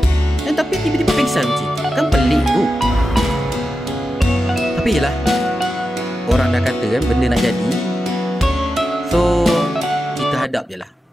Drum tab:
RD |xxxxxx|xxxxxx|xxxxxx|xxxxxx|
SD |---o--|---o--|---o--|---o--|
BD |o-----|o--o--|o-----|o-----|

RD |xxxxxx|
SD |---o--|
BD |o-----|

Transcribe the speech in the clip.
eh, Tapi tiba-tiba pengsan macam tu Kan pelik tu Tapi yelah Orang dah kata kan Benda nak jadi So Kita hadap je lah